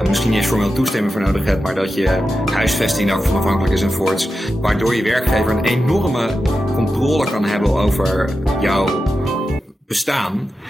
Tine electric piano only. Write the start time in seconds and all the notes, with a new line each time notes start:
Already playing: C5
0.06 F3 A#3 C4 D4 F#4
0.16 G4
2.06 F3 A#3 C4 D4 E4
2.48 E5
2.70 D5
2.89 C5
3.11 A#4
3.28 F3 A3 C4 E4 G4
5.26 F3 G#3 C4 E4 G4
5.33 A3
6.46 F3 A3 C4 D4 G4
8.45 F3 A3 C4 D4 G4